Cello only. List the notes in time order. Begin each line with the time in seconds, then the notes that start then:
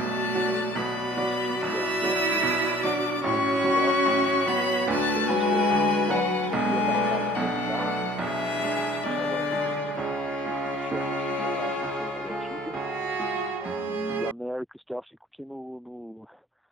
Already playing: A3
0.76 B3
1.62 E4
2.85 D4
3.23 C#4
4.47 B3
4.88 A3
5.29 G#3
6.09 F#3
6.50 G#3
7.35 F#3
8.19 E3
9.06 D3
9.97 C#3
12.74 F#4
13.63 G#4